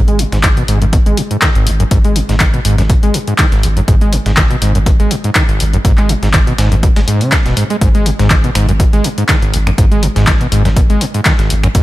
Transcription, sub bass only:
0.00 0.26 G#1 medium
0.32 0.62 G#1 medium
0.68 0.99 G#1 medium
1.06 1.14 G#1 medium
1.55 1.85 G#1 loud
1.91 2.22 G#1 loud
2.29 2.59 G#1 medium
2.65 2.96 G#1 medium
3.03 3.11 G#1 medium
3.52 3.82 G#1 loud
3.88 4.19 G#1 loud
4.26 4.56 G#1 medium
4.62 4.93 G#1 medium
5.00 5.07 G#1 medium
5.49 5.79 G#1 loud
5.85 6.16 G#1 loud
6.23 6.53 G#1 medium
6.59 6.90 G#1 medium
6.96 7.04 G#1 medium
7.46 7.53 D#1 loud
7.81 8.12 G#1 medium
8.19 8.49 G#1 medium
8.55 8.86 G#1 medium
8.93 9.01 G#1 medium
9.42 9.72 G#1 loud
9.78 10.09 G#1 medium
10.16 10.46 G#1 medium
10.52 10.83 G#1 medium
10.90 10.97 G#1 medium
11.39 11.69 G#1 loud
11.75 11.82 G#1 loud

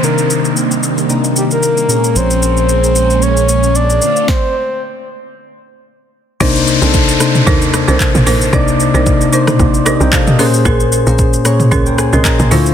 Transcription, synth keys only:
0.02 1.07 C3 medium
0.02 1.07 A#3 medium
0.02 1.08 D4 medium
0.02 1.08 D#4 medium
0.02 1.09 C5 medium
1.09 1.89 C3 medium
1.09 1.88 A#3 medium
1.09 1.89 D4 medium
1.09 1.90 D#4 medium
1.09 1.90 A#4 medium
1.88 3.97 A#2 medium
1.88 3.98 A#3 medium
1.88 3.98 C#4 medium
1.88 3.98 G#4 medium
1.88 3.99 A#4 medium
6.40 6.73 C3 loud
6.40 6.73 A#3 loud
6.40 6.73 D4 loud
6.40 6.74 D#4 loud
6.40 6.74 C5 loud
6.81 7.13 C3 medium
6.81 7.13 A#3 medium
6.81 7.13 D4 medium
6.81 7.14 D#4 medium
6.81 7.14 A4 loud
7.20 8.06 C3 medium
7.20 8.06 A#3 medium
7.20 8.06 D4 medium
7.20 8.06 D#4 medium
7.20 8.06 C5 loud
8.53 9.18 C3 loud
8.53 9.18 A#3 loud
8.53 9.18 D4 loud
8.53 9.18 D#4 loud
8.53 9.18 D5 loud
9.32 9.76 C3 loud
9.32 9.76 A#3 medium
9.32 9.76 D4 medium
9.32 9.77 D#4 medium
9.32 9.77 C5 loud
9.86 10.00 G4 medium
9.86 10.00 D#5 medium
10.01 10.12 A#4 medium
10.01 10.12 G5 medium
10.13 10.27 A4 medium
10.13 10.26 F5 medium
10.27 10.53 G4 medium
10.27 10.52 D#5 medium
10.38 10.92 A#2 loud
10.38 10.92 A#3 medium
10.38 10.92 C#4 medium
10.38 10.92 G#4 medium
10.38 10.93 C5 loud
11.06 11.38 A#2 medium
11.06 11.38 A#3 medium
11.06 11.38 C#4 medium
11.06 11.38 G#4 medium
11.06 11.39 C5 loud
11.45 12.30 A#2 medium
11.45 12.31 A#3 medium
11.45 12.31 C#4 medium
11.45 12.31 G#4 medium
11.45 11.72 C#5 loud
11.87 11.98 A#4 medium
11.87 11.98 G5 medium
11.98 12.13 C5 medium
11.98 12.12 G#5 medium
12.13 12.25 D#5 medium
12.13 12.24 C6 medium
12.25 12.39 C#5 medium
12.25 12.39 A#5 medium
12.40 12.51 C5 medium
12.40 12.65 G#5 medium
12.51 12.74 D3 loud
12.51 12.74 A3 medium
12.51 12.74 E4 medium
12.51 12.74 F4 medium
12.51 12.74 C5 loud

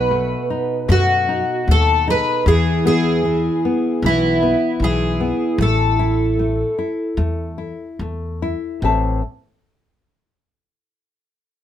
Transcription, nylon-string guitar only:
0.00 2.43 B2 medium
0.00 0.10 D#4 medium
0.11 0.49 A3 medium
0.50 0.88 D#4 medium
0.88 1.27 A3 medium
1.29 1.67 D#4 medium
1.69 2.07 A3 medium
2.08 2.45 D#4 medium
2.47 3.24 E3 medium
2.85 3.23 B3 medium
3.25 3.63 E3 medium
3.65 4.02 B3 medium
4.04 4.41 E3 medium
4.42 4.80 B3 medium
4.82 5.19 E3 medium
5.20 5.58 B3 medium
5.61 6.38 A3 medium
5.99 6.37 E4 medium
6.39 6.77 A3 medium
6.79 7.17 E4 medium
7.18 7.57 A3 medium
7.58 7.99 E4 medium
8.01 8.42 A3 medium
8.42 8.82 E4 medium
8.83 9.20 A2 medium
8.83 9.21 E3 soft
8.83 9.21 C4 soft
8.83 9.21 A4 soft
8.83 9.21 E5 soft
8.83 9.22 A5 medium

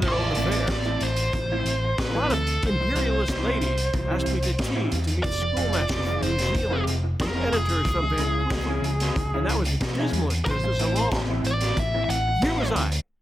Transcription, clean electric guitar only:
0.21 muted clean electric guitar stroke soft
0.36 0.57 E3 medium
0.36 0.58 A3 medium
0.36 0.58 C4 medium
0.36 0.58 E4 medium
0.69 muted clean electric guitar stroke soft
0.86 1.07 E3 medium
0.86 1.07 A3 medium
0.86 1.07 C4 medium
0.86 1.07 E4 medium
1.34 muted clean electric guitar stroke soft
1.52 1.73 E3 medium
1.52 1.73 A3 medium
1.52 1.72 C4 medium
1.52 1.72 E4 loud
1.84 muted clean electric guitar stroke soft
2.15 2.37 E3 medium
2.15 2.37 A3 medium
2.15 2.37 C4 medium
2.15 2.36 E4 medium
2.80 muted clean electric guitar stroke soft
2.95 3.17 E3 medium
2.95 3.17 G3 medium
2.95 3.18 C4 medium
2.95 3.18 E4 medium
3.28 muted clean electric guitar stroke soft
3.45 3.67 E3 medium
3.45 3.67 G3 medium
3.45 3.67 C4 medium
3.45 3.67 E4 medium
3.94 muted clean electric guitar stroke soft
4.11 4.33 E3 medium
4.11 4.33 G3 medium
4.11 4.32 C4 medium
4.11 4.32 E4 medium
4.43 muted clean electric guitar stroke soft
4.75 4.97 E3 medium
4.75 4.97 G3 medium
4.75 4.97 C4 medium
4.75 4.97 E4 medium
5.41 muted clean electric guitar stroke soft
5.56 5.78 F3 medium
5.56 5.78 G#3 medium
5.56 5.79 C4 loud
5.56 5.79 F4 medium
5.89 muted clean electric guitar stroke soft
6.06 6.28 F3 medium
6.06 6.28 G#3 medium
6.06 6.28 C4 medium
6.06 6.28 F4 medium
6.55 muted clean electric guitar stroke soft
6.70 6.93 F3 medium
6.70 6.93 G#3 medium
6.70 6.93 C4 medium
6.70 6.92 F4 medium
7.04 muted clean electric guitar stroke soft
7.36 7.58 F3 medium
7.36 7.58 G#3 medium
7.36 7.58 C4 medium
7.36 7.57 F4 medium
8.02 muted clean electric guitar stroke soft
8.18 8.40 C#3 medium
8.18 8.40 G#3 medium
8.18 8.40 C#4 medium
8.18 8.40 E4 medium
8.51 muted clean electric guitar stroke soft
8.68 8.89 C#3 medium
8.68 8.89 G#3 medium
8.68 8.89 C#4 medium
8.68 8.89 E4 medium
9.18 muted clean electric guitar stroke soft
9.34 9.55 C#3 medium
9.34 9.54 G#3 medium
9.34 9.54 C#4 medium
9.34 9.54 E4 medium
9.66 muted clean electric guitar stroke soft
9.99 10.20 C#3 medium
9.99 10.20 G#3 medium
9.99 10.20 C#4 medium
9.99 10.20 E4 medium
10.64 muted clean electric guitar stroke soft
10.79 11.00 E3 medium
10.79 11.01 A3 medium
10.79 11.01 C4 medium
10.79 11.01 E4 medium
11.13 muted clean electric guitar stroke soft
11.30 11.51 E3 medium
11.30 11.51 A3 medium
11.30 11.50 C4 medium
11.30 11.50 E4 medium
11.79 muted clean electric guitar stroke soft
11.94 12.15 E3 medium
11.94 12.15 A3 medium
11.94 12.15 C4 medium
11.94 12.15 E4 medium
12.28 muted clean electric guitar stroke soft
12.61 12.82 E3 medium
12.61 12.81 A3 medium
12.61 12.81 C4 medium
12.61 12.81 E4 medium

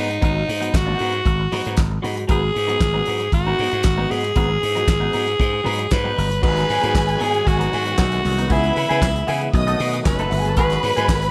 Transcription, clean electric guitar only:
0.00 0.11 F#3 medium
0.09 muted clean electric guitar stroke soft
0.21 0.41 F#3 medium
0.21 0.35 B3 medium
0.21 0.34 D#4 medium
0.35 muted clean electric guitar stroke soft
0.47 muted clean electric guitar stroke soft
0.60 0.72 F#3 soft
0.60 0.72 B3 medium
0.60 0.72 D#4 medium
0.73 muted clean electric guitar stroke soft
0.86 0.98 F#3 medium
0.86 0.99 B3 medium
0.86 0.99 D#4 medium
0.99 1.15 F#3 medium
0.99 1.13 B3 medium
0.99 1.12 D#4 medium
1.14 muted clean electric guitar stroke soft
1.25 muted clean electric guitar stroke soft
1.40 muted clean electric guitar stroke soft
1.52 1.65 F#3 medium
1.52 1.65 B3 loud
1.52 1.64 D#4 loud
1.65 1.80 F#3 medium
1.65 1.80 B3 medium
1.65 1.79 D#4 medium
1.91 muted clean electric guitar stroke medium
2.02 2.22 F#3 medium
2.02 2.16 B3 medium
2.02 2.15 D#4 medium
2.16 muted clean electric guitar stroke medium
2.27 2.48 F#3 medium
2.27 2.41 B3 medium
2.27 2.40 D#4 medium
2.41 muted clean electric guitar stroke soft
2.54 muted clean electric guitar stroke soft
2.67 2.79 F#3 medium
2.67 2.79 B3 medium
2.67 2.80 D#4 medium
2.80 muted clean electric guitar stroke soft
2.94 3.05 F#3 medium
2.94 3.06 B3 medium
2.94 3.06 D#4 medium
3.06 3.22 F#3 medium
3.06 3.19 B3 medium
3.06 3.19 D#4 medium
3.20 muted clean electric guitar stroke soft
3.33 muted clean electric guitar stroke soft
3.46 3.57 F#3 medium
3.46 3.58 B3 medium
3.46 3.58 D#4 medium
3.58 3.74 F#3 medium
3.58 3.71 B3 medium
3.58 3.70 D#4 medium
3.72 muted clean electric guitar stroke soft
3.83 muted clean electric guitar stroke soft
3.97 4.08 F#3 medium
3.97 4.09 B3 medium
3.97 4.09 D#4 medium
4.09 4.25 F#3 medium
4.09 4.23 B3 medium
4.09 4.22 D#4 medium
4.23 muted clean electric guitar stroke soft
4.36 4.55 F#3 medium
4.36 4.49 B3 medium
4.36 4.48 D#4 medium
4.49 muted clean electric guitar stroke soft
4.61 muted clean electric guitar stroke soft
4.75 4.86 F#3 medium
4.75 4.87 B3 soft
4.75 4.87 D#4 medium
4.87 muted clean electric guitar stroke soft
5.00 5.11 F#3 medium
5.00 5.12 B3 medium
5.00 5.12 D#4 medium
5.12 5.29 F#3 medium
5.12 5.26 B3 medium
5.12 5.25 D#4 medium
5.26 muted clean electric guitar stroke soft
5.39 muted clean electric guitar stroke soft
5.53 muted clean electric guitar stroke soft
5.64 5.84 F#3 medium
5.64 5.78 B3 medium
5.64 5.77 D#4 medium
5.79 muted clean electric guitar stroke soft
5.91 muted clean electric guitar stroke soft
6.04 6.15 F#3 medium
6.04 6.16 B3 medium
6.04 6.16 D#4 medium
6.16 6.32 F#3 medium
6.16 6.29 B3 medium
6.16 6.29 D#4 medium
6.30 muted clean electric guitar stroke soft
6.42 6.66 F#3 medium
6.42 6.67 B3 medium
6.42 6.67 D#4 medium
6.68 muted clean electric guitar stroke soft
6.81 6.97 F#3 soft
6.81 6.97 B3 medium
6.81 6.96 D#4 medium
7.08 muted clean electric guitar stroke soft
7.19 7.40 F#3 medium
7.19 7.33 B3 medium
7.19 7.32 D#4 medium
7.33 muted clean electric guitar stroke soft
7.46 muted clean electric guitar stroke soft
7.59 7.71 F#3 medium
7.59 7.71 B3 medium
7.59 7.71 D#4 medium
7.72 muted clean electric guitar stroke soft
7.85 muted clean electric guitar stroke soft
7.98 8.18 F#3 medium
7.98 8.11 B3 medium
7.98 8.10 D#4 medium
8.11 muted clean electric guitar stroke soft
8.24 muted clean electric guitar stroke soft
8.38 8.53 F#3 soft
8.38 8.49 B3 medium
8.38 8.50 D#4 medium
8.50 8.74 B3 medium
8.50 8.74 E4 medium
8.50 8.75 G#4 medium
8.76 muted clean electric guitar stroke soft
8.89 9.04 B3 medium
8.89 9.04 E4 medium
8.89 9.04 G#4 medium
9.15 muted clean electric guitar stroke soft
9.27 9.47 B3 medium
9.27 9.42 E4 medium
9.27 9.41 G#4 medium
9.42 muted clean electric guitar stroke soft
9.54 muted clean electric guitar stroke soft
9.67 9.78 B3 medium
9.67 9.79 D#4 medium
9.67 9.79 A4 medium
9.79 muted clean electric guitar stroke soft
9.94 muted clean electric guitar stroke soft
10.06 muted clean electric guitar stroke soft
10.20 10.31 B3 medium
10.20 10.32 D#4 medium
10.20 10.32 A4 medium
10.32 muted clean electric guitar stroke soft
10.46 muted clean electric guitar stroke soft
10.58 10.81 B3 medium
10.58 10.82 F#4 medium
10.58 10.82 G#4 medium
10.84 muted clean electric guitar stroke soft
10.96 11.11 B3 medium
10.96 11.11 F#4 soft
10.96 11.11 G#4 medium
11.23 muted clean electric guitar stroke soft

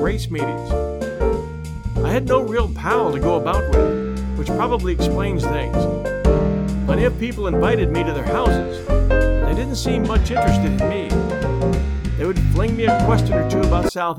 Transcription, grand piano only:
0.39 0.98 D4 medium
0.39 0.71 F4 medium
0.39 0.68 A#4 medium
0.70 1.30 F4 medium
0.70 1.20 A4 medium
0.70 0.99 D5 medium
1.01 1.21 C5 medium
1.20 1.32 A#3 medium
1.20 1.32 C#4 medium
1.20 1.32 G4 medium
1.20 1.32 A4 medium
1.20 2.11 A#4 medium
1.96 2.13 A#3 soft
1.96 2.14 C#4 soft
1.96 2.14 G4 soft
1.96 2.14 A4 medium
2.28 2.45 A#3 medium
2.28 2.46 C#4 soft
2.28 2.46 G4 soft
2.28 2.46 A4 medium
2.90 3.50 C4 medium
2.90 3.23 F4 medium
2.90 3.20 A4 medium
3.23 3.82 F4 medium
3.23 3.72 A4 medium
3.23 3.52 D5 medium
3.54 3.74 C5 medium
3.73 3.84 G3 medium
3.73 3.84 A#3 medium
3.73 3.84 D4 medium
3.73 3.84 D#4 medium
3.73 4.64 A4 medium
4.48 4.65 F#3 medium
4.48 4.66 A3 medium
4.48 4.66 D#4 soft
4.48 4.66 F4 medium
4.99 5.40 F3 medium
4.99 5.40 A3 medium
4.99 5.40 C4 medium
4.99 5.41 D4 medium
5.43 5.73 D4 medium
5.43 5.73 F4 medium
5.43 5.75 A#4 medium
5.74 5.92 F3 medium
5.74 5.92 A3 soft
5.74 5.92 A#3 medium
5.74 5.93 D4 medium
5.74 6.34 F4 medium
5.74 6.35 A#4 medium
5.74 6.03 D5 medium
6.05 6.25 C5 medium
6.24 6.66 D#3 medium
6.24 6.66 G3 medium
6.24 6.66 A#3 medium
6.24 6.98 D4 medium
6.24 7.17 D#4 medium
6.24 7.16 A4 medium
6.24 6.67 D5 medium
6.88 6.99 D#3 medium
6.88 6.99 F#3 medium
6.88 7.00 A3 medium
6.88 6.99 C#4 medium
7.52 7.93 D3 medium
7.52 7.93 F3 medium
7.52 7.93 A3 medium
7.52 7.93 C4 medium
7.94 8.55 D4 medium
7.94 8.27 F4 medium
7.94 8.24 A#4 medium
8.26 8.46 F4 medium
8.26 8.46 A4 medium
8.26 8.45 D5 medium
8.45 8.57 D3 medium
8.45 8.57 F3 soft
8.45 8.57 A3 soft
8.45 8.57 C4 medium
8.45 8.87 F4 medium
8.45 8.87 A4 medium
8.45 8.75 C5 medium
8.87 8.90 C#5 medium
8.87 8.95 D5 medium
8.92 9.11 G#4 medium
9.10 9.51 D#4 medium
9.10 9.51 G#4 medium
9.10 9.39 C5 loud
9.42 10.01 D4 medium
9.42 10.01 F4 soft
9.42 10.01 A#4 medium
9.85 10.02 D3 medium
9.85 10.02 F3 medium
9.85 10.03 G#3 medium
9.85 10.03 C4 medium
10.36 10.80 A#4 medium
10.36 10.96 D5 medium
10.36 10.65 F5 loud
10.80 11.40 G4 medium
10.80 11.40 A#4 medium
10.80 11.09 D#5 medium
11.11 11.28 D3 medium
11.11 11.29 F3 medium
11.11 11.29 G3 medium
11.11 11.29 A#3 medium
11.31 11.42 C5 medium
11.43 11.61 C#4 medium
11.43 12.02 G4 medium
11.43 11.90 A#4 medium
11.61 11.72 F3 medium
11.61 11.72 G3 medium
11.61 11.73 A#3 medium
11.61 11.73 C#4 medium
12.88 13.32 B4 medium
12.88 13.17 F5 loud
13.01 13.18 F#3 medium
13.01 13.18 A#3 medium
13.01 13.18 B3 medium
13.01 13.19 D#4 medium
13.32 13.89 F#4 medium
13.32 13.82 B4 medium
13.32 13.61 D#5 medium
13.52 13.81 F#3 medium
13.52 13.81 G#3 medium
13.52 13.81 B3 medium
13.52 13.81 D#4 medium
13.84 13.89 G3 medium
13.84 13.89 A#3 medium
13.84 13.89 D4 medium
13.84 13.89 E4 medium
13.84 13.89 B4 medium

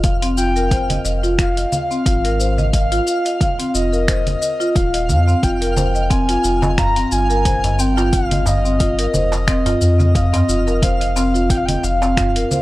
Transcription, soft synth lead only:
0.37 1.01 G5 loud
1.39 2.70 F5 loud
2.73 3.71 F5 loud
3.75 4.77 D#5 loud
4.76 5.45 F5 loud
5.43 6.12 G5 loud
6.11 6.78 G#5 loud
6.78 7.13 A#5 loud
7.12 7.81 G#5 loud
7.80 8.15 G5 loud
8.14 8.49 F5 loud
8.47 10.15 D#5 loud
10.16 10.85 D#5 loud
10.83 11.52 F5 loud
11.51 11.59 G5 loud
11.57 11.67 F5 medium
11.65 11.86 G5 loud
11.84 12.61 F5 loud

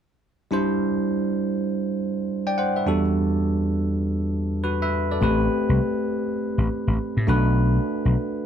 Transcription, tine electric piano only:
0.51 2.82 G3 medium
0.51 2.83 D4 medium
0.51 2.83 E4 medium
0.51 1.97 C5 medium
2.47 2.57 D5 medium
2.47 2.57 G5 medium
2.58 2.76 C5 medium
2.58 2.75 F#5 medium
2.76 3.04 B4 soft
2.76 3.04 E5 medium
2.86 5.18 E2 medium
2.86 5.18 G3 medium
2.86 5.18 D4 medium
2.86 4.60 F#4 medium
2.86 4.61 A4 medium
4.64 4.81 F#4 medium
4.64 4.81 B4 medium
4.82 5.10 B4 medium
4.82 5.10 E5 medium
5.11 5.40 A4 soft
5.11 5.39 D5 medium
5.21 7.23 A3 medium
5.21 7.24 C4 medium
5.21 7.24 G4 medium
5.21 7.25 B4 medium
7.27 8.45 A3 medium
7.27 8.45 D4 medium
7.27 8.45 F#4 medium
7.27 8.45 B4 medium

